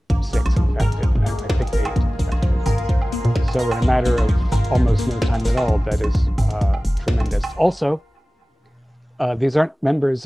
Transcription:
0.10 0.18 A#1 loud
0.10 5.69 G#3 medium
0.10 0.14 A#3 medium
0.10 5.69 G#4 medium
0.10 5.68 A#4 medium
0.10 kick loud
0.10 closed hi-hat medium
0.33 0.42 A#1 medium
0.33 0.39 A#3 medium
0.33 open hi-hat medium
0.43 0.53 A#1 medium
0.43 5.68 F5 medium
0.43 closed hi-hat soft
0.43 high woodblock medium
0.56 0.66 F3 medium
0.56 kick loud
0.56 closed hi-hat medium
0.69 0.76 A#1 medium
0.80 0.88 G#1 medium
0.80 0.86 A#4 loud
0.80 mid tom loud
0.80 open hi-hat medium
0.80 low woodblock medium
0.92 closed hi-hat soft
1.03 1.09 F3 medium
1.03 kick loud
1.03 closed hi-hat medium
1.15 1.23 F1 medium
1.15 mid tom medium
1.26 1.32 A#3 medium
1.26 open hi-hat medium
1.36 5.68 C6 medium
1.36 closed hi-hat soft
1.49 1.56 A#3 medium
1.49 kick loud
1.49 snare loud
1.49 closed hi-hat medium
1.62 closed hi-hat soft
1.62 low woodblock medium
1.67 closed hi-hat medium
1.73 1.81 G#1 medium
1.73 1.79 A#4 loud
1.73 open hi-hat medium
1.85 closed hi-hat soft
1.85 high woodblock medium
1.85 low woodblock medium
1.96 2.04 A#1 loud
1.96 2.00 A#3 medium
1.96 kick loud
1.96 closed hi-hat medium
2.19 2.28 A#1 medium
2.19 2.25 A#3 medium
2.19 kick medium
2.19 open hi-hat medium
2.32 2.39 A#1 medium
2.32 closed hi-hat soft
2.32 high woodblock medium
2.42 2.52 F3 medium
2.42 kick loud
2.42 closed hi-hat medium
2.55 2.62 A#1 medium
2.66 2.74 G#1 medium
2.66 2.72 A#4 loud
2.66 mid tom medium
2.66 open hi-hat medium
2.66 low woodblock medium
2.78 closed hi-hat soft
2.89 2.95 F3 medium
2.89 kick loud
2.89 closed hi-hat medium
3.02 low woodblock medium
3.12 3.19 A#3 medium
3.12 open hi-hat medium
3.25 3.32 A#2 loud
3.25 closed hi-hat soft
3.35 3.42 A#3 medium
3.35 kick loud
3.35 snare loud
3.35 closed hi-hat medium
3.48 closed hi-hat soft
3.48 high woodblock medium
3.48 low woodblock medium
3.54 closed hi-hat medium
3.59 3.65 A#4 loud
3.59 open hi-hat medium
3.71 open hi-hat soft
3.71 high woodblock medium
3.71 low woodblock medium
3.82 3.90 A#1 loud
3.82 3.86 A#3 medium
3.82 kick loud
3.82 closed hi-hat medium
3.82 shekere medium
4.05 4.14 A#1 medium
4.05 4.12 A#3 medium
4.05 open hi-hat medium
4.05 shekere medium
4.17 4.25 A#1 medium
4.17 closed hi-hat soft
4.17 high woodblock medium
4.17 shekere soft
4.29 4.38 F3 medium
4.29 kick loud
4.29 closed hi-hat medium
4.29 shekere medium
4.41 4.48 A#1 medium
4.52 4.60 G#1 medium
4.52 4.58 A#4 loud
4.52 mid tom loud
4.52 open hi-hat medium
4.52 low woodblock medium
4.52 shekere loud
4.64 closed hi-hat soft
4.64 shekere soft
4.75 4.81 F3 medium
4.75 kick loud
4.75 closed hi-hat medium
4.75 shekere medium
4.88 4.95 F1 loud
4.88 mid tom loud
4.88 shekere soft
4.99 5.05 A#3 medium
4.99 open hi-hat medium
4.99 shekere medium
5.11 closed hi-hat soft
5.11 shekere soft
5.22 5.28 A#3 medium
5.22 kick loud
5.22 snare loud
5.22 closed hi-hat medium
5.22 shekere medium
5.34 closed hi-hat soft
5.34 low woodblock medium
5.34 shekere soft
5.40 closed hi-hat medium
5.45 5.53 G#1 medium
5.45 5.51 A#4 loud
5.45 open hi-hat medium
5.45 shekere medium
5.57 closed hi-hat soft
5.57 high woodblock medium
5.57 low woodblock medium
5.57 shekere soft
5.68 5.77 A#1 loud
5.68 kick loud
5.68 closed hi-hat soft
5.92 6.00 A#1 medium
5.92 kick medium
5.92 open hi-hat medium
6.04 6.11 A#1 loud
6.04 closed hi-hat soft
6.04 high woodblock medium
6.15 kick loud
6.15 closed hi-hat medium
6.27 6.34 A#1 medium
6.38 6.46 G#1 medium
6.38 mid tom medium
6.38 open hi-hat medium
6.38 low woodblock medium
6.51 closed hi-hat soft
6.61 kick loud
6.61 closed hi-hat medium
6.74 low woodblock medium
6.85 7.01 F1 medium
6.85 open hi-hat medium
6.97 closed hi-hat soft
7.08 kick loud
7.08 snare loud
7.08 closed hi-hat medium
7.20 7.27 A#1 medium
7.20 closed hi-hat soft
7.20 high woodblock medium
7.20 low woodblock medium
7.26 closed hi-hat medium
7.31 7.39 F1 medium
7.31 open hi-hat medium
7.43 open hi-hat soft
7.43 high woodblock medium
7.43 low woodblock medium

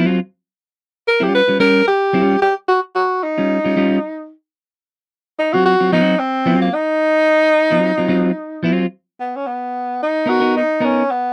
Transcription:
0.00 0.18 F#3 medium
0.00 0.19 C4 medium
0.00 0.19 F4 loud
1.08 1.25 A#4 medium
1.20 1.41 G3 medium
1.20 1.40 C#4 medium
1.20 1.40 F4 medium
1.20 1.34 G4 medium
1.34 1.59 B4 loud
1.48 1.58 G3 medium
1.48 1.59 C#4 medium
1.48 1.60 F4 medium
1.60 1.81 G3 medium
1.60 1.81 C#4 medium
1.60 1.82 G4 loud
1.60 1.85 A#4 loud
1.87 2.37 G4 loud
2.13 2.35 G3 medium
2.13 2.35 C#4 medium
2.13 2.36 F4 medium
2.42 2.54 G4 loud
2.68 2.80 F#4 loud
2.95 3.25 F#4 medium
3.23 4.31 D#4 medium
3.38 3.58 G3 medium
3.38 3.58 C#4 medium
3.38 3.57 F4 medium
3.64 3.75 G3 medium
3.64 3.76 C#4 medium
3.64 3.77 F4 medium
3.77 3.98 G3 medium
3.77 3.98 C#4 medium
3.77 3.98 F4 loud
5.39 5.55 D#4 loud
5.53 5.74 F#3 medium
5.53 5.74 C4 medium
5.53 5.74 F4 medium
5.53 5.65 F#4 loud
5.65 5.91 F#4 loud
5.80 5.91 F#3 medium
5.80 5.92 C4 medium
5.80 5.93 F4 medium
5.92 6.14 F#3 loud
5.92 6.15 C4 loud
5.92 6.20 D#4 loud
5.92 6.15 F#4 loud
6.19 6.61 C4 loud
6.46 6.68 F#3 medium
6.46 6.68 C4 medium
6.46 6.68 F4 medium
6.61 6.75 A#3 medium
6.74 8.63 D#4 loud
7.71 7.91 F#3 medium
7.71 7.91 C4 medium
7.71 7.90 F4 medium
7.98 8.07 F#3 medium
7.98 8.08 C4 medium
7.98 8.09 F4 medium
8.08 8.30 F#3 medium
8.08 8.31 C4 medium
8.08 8.31 F4 loud
8.63 8.85 F#3 medium
8.63 8.85 C4 medium
8.63 8.86 F4 loud
9.20 9.37 B3 medium
9.36 9.48 C#4 medium
9.46 10.00 B3 medium
10.02 10.31 D#4 medium
10.26 10.40 B3 medium
10.26 10.40 D#4 medium
10.26 10.55 F#4 loud
10.26 10.39 A#4 medium
10.40 10.62 B3 medium
10.40 10.61 D#4 medium
10.40 10.61 A#4 medium
10.57 10.85 D#4 medium
10.80 11.02 B3 medium
10.80 11.12 C#4 medium
10.80 11.02 D#4 medium
10.80 11.03 A#4 medium
11.10 11.32 B3 medium

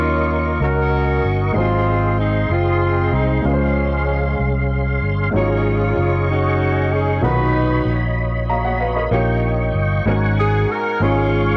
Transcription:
0.00 0.57 D#2 medium
0.00 0.57 D#3 medium
0.00 1.52 F#3 soft
0.00 0.58 A#3 medium
0.00 1.50 A#3 medium
0.00 0.58 C#4 medium
0.00 1.51 D#4 soft
0.00 0.58 F4 medium
0.00 1.54 A#4 medium
0.00 1.53 C#5 medium
0.00 1.53 D#5 soft
0.00 1.54 C#6 medium
0.60 1.19 C#2 medium
0.60 1.52 C#4 medium
0.60 1.52 F#4 medium
0.60 1.33 A#4 loud
1.24 1.53 G1 medium
1.52 2.46 G#1 medium
1.52 2.46 G#2 soft
1.52 3.41 F#3 soft
1.52 3.39 G#3 medium
1.52 3.40 D#4 medium
1.52 5.30 G#4 medium
1.52 3.42 D#5 soft
1.52 5.30 C6 medium
1.57 2.48 C4 medium
1.57 2.16 F4 medium
1.57 3.42 C5 medium
2.20 2.49 D#4 medium
2.50 3.09 F#1 medium
2.50 3.41 C4 medium
2.50 3.14 F4 medium
3.12 3.42 C2 medium
3.12 3.45 D#4 medium
3.42 4.35 C#2 medium
3.42 4.35 C#3 soft
3.42 5.29 G#3 soft
3.42 5.30 C#4 soft
3.42 5.32 C#4 medium
3.42 4.71 C#4 medium
3.42 5.30 F4 medium
3.42 5.32 F5 soft
3.46 4.68 F3 soft
3.46 4.67 G#3 soft
3.46 3.52 B4 soft
3.54 5.35 C5 medium
4.39 4.98 C2 medium
5.02 5.31 G1 medium
5.31 5.93 G#1 medium
5.31 6.24 G#2 medium
5.31 7.19 F#3 soft
5.31 7.17 G#3 soft
5.31 7.18 D#4 medium
5.36 6.25 C#4 medium
5.36 6.25 F4 medium
5.36 7.22 G#4 medium
5.36 7.20 C#5 medium
5.36 9.09 C#5 medium
5.36 7.22 D#5 soft
5.36 7.22 C#6 medium
5.97 7.19 F#1 medium
6.31 7.20 C#4 medium
6.31 7.20 D#4 medium
6.31 6.93 F#4 medium
6.94 7.24 G#4 medium
7.21 7.82 B1 medium
7.21 9.07 A#2 medium
7.21 8.13 D#3 medium
7.21 9.08 D#4 medium
7.21 8.14 D#4 medium
7.21 8.14 F#4 medium
7.21 9.08 F#4 medium
7.21 7.94 B4 medium
7.21 10.03 D#5 medium
7.21 9.10 B5 medium
7.26 7.31 A#4 medium
7.32 8.51 B4 medium
7.85 9.07 A#1 medium
8.50 8.64 F5 soft
8.50 8.64 A#5 medium
8.65 8.80 C#5 soft
8.65 8.79 F#5 medium
8.80 8.95 B4 medium
8.80 8.95 F5 medium
8.97 9.26 A#4 soft
8.97 9.26 D#5 medium
9.11 9.70 A#1 medium
9.11 10.02 A#2 medium
9.11 10.06 A#3 medium
9.11 10.06 D#4 medium
9.11 10.07 G4 medium
9.11 10.07 C#5 medium
9.11 10.05 G5 medium
9.11 10.05 C#6 medium
9.74 10.03 G1 medium
10.05 10.65 G#1 medium
10.05 10.97 G#2 medium
10.05 10.99 G#3 medium
10.05 11.00 C#4 medium
10.05 11.01 F#4 medium
10.05 11.02 A#4 medium
10.05 11.00 F#5 medium
10.05 11.00 G#5 medium
10.05 11.00 C#6 medium
10.39 10.68 G#4 medium
10.71 11.01 A#4 medium
11.00 11.56 G#1 medium
11.00 11.56 G#2 medium
11.00 11.56 G#3 medium
11.00 11.56 C#4 medium
11.00 11.56 F4 soft
11.00 11.56 F4 medium
11.00 11.56 G#4 medium
11.00 11.56 C#5 medium
11.00 11.56 C#6 medium
11.04 11.56 F5 medium

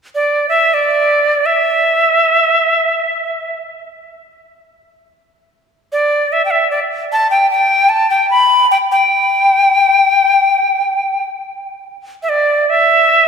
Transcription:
0.15 0.47 D5 medium
0.49 0.75 E5 medium
0.74 1.47 D5 medium
1.46 3.59 E5 medium
5.92 6.34 D5 medium
6.32 6.45 E5 medium
6.45 6.52 G5 medium
6.51 6.70 E5 medium
6.71 6.80 D5 medium
7.12 7.30 A5 medium
7.31 7.49 G5 medium
7.51 7.91 G5 medium
7.89 8.10 A5 medium
8.10 8.29 G5 medium
8.31 8.68 B5 medium
8.71 8.77 G5 medium
8.91 11.26 G5 medium
12.23 12.31 E5 medium
12.29 12.71 D5 medium
12.69 13.28 E5 medium

